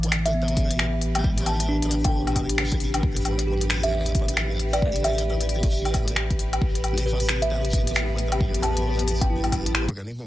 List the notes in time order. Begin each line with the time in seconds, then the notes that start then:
Already playing: A1 E3 G4
0.03 closed hi-hat
0.07 B4
0.12 finger snap, open hi-hat
0.26 E5, closed hi-hat
0.34 B3
0.48 closed hi-hat
0.57 kick, open hi-hat
0.71 closed hi-hat
0.79 finger snap
1.01 open hi-hat
1.15 closed hi-hat, low woodblock
1.24 kick
1.38 closed hi-hat
1.46 A5, open hi-hat, low woodblock
1.60 closed hi-hat
1.69 D4
1.82 closed hi-hat
1.91 open hi-hat
2.04 G5, kick, closed hi-hat
2.27 open hi-hat, low woodblock
2.36 kick, open hi-hat, low woodblock
2.49 closed hi-hat
2.58 finger snap
2.72 kick, closed hi-hat
2.80 open hi-hat
2.94 closed hi-hat, low woodblock
3.03 kick
3.16 closed hi-hat
3.25 open hi-hat, low woodblock
3.39 closed hi-hat
3.47 G4
3.61 closed hi-hat
3.70 finger snap, open hi-hat
3.83 E5, closed hi-hat
4.06 closed hi-hat
4.15 kick, open hi-hat
4.28 closed hi-hat
4.37 finger snap
4.60 open hi-hat
4.73 D5, closed hi-hat, low woodblock
4.82 kick
4.96 closed hi-hat
5.04 E5, open hi-hat, low woodblock
5.18 closed hi-hat
5.41 closed hi-hat
5.49 open hi-hat
5.63 kick, closed hi-hat
5.85 open hi-hat, low woodblock
5.94 kick, open hi-hat, low woodblock
6.08 closed hi-hat
6.16 finger snap
6.31 kick, closed hi-hat
6.39 open hi-hat
6.53 closed hi-hat, low woodblock
6.61 A1 A5, kick
6.75 B3, closed hi-hat
6.84 open hi-hat, low woodblock
6.98 closed hi-hat
7.06 B4
7.20 closed hi-hat
7.29 finger snap, open hi-hat
7.42 E5, closed hi-hat
7.65 closed hi-hat
7.73 kick, open hi-hat
7.87 closed hi-hat
7.96 finger snap
8.18 open hi-hat
8.32 closed hi-hat, low woodblock
8.41 kick
8.54 closed hi-hat
8.63 A5, open hi-hat, low woodblock
8.77 closed hi-hat
8.99 closed hi-hat
9.08 open hi-hat
9.21 G5, kick, closed hi-hat
9.30 E4
9.44 open hi-hat, low woodblock
9.52 kick, open hi-hat, low woodblock
9.66 closed hi-hat
9.75 finger snap